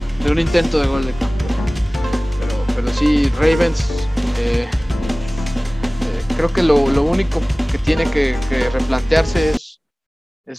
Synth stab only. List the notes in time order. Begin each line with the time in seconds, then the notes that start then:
0.46 F#3 G#3 A#3 C#4 F4
0.93 F#3 G#3 A#3 C#4 F4
1.57 F#3 G#3 A#3 C#4 F4
1.95 A#3 C4 D4 F4 A4
2.41 A#3 C4 D4 F4 A4
3.43 A#3 C4 D4 F4 A4
3.89 A#3 C4 D4 F4 A4
4.91 F3 G3 A3 C4 E4
5.38 F3 G3 A3 C4 E4
6.86 F3 G3 A3 C4 E4
7.87 G#3 A#3 C4 D#4 G4
8.34 G#3 A#3 C4 D#4 G4
9.35 G#3 A#3 C4 D#4 G4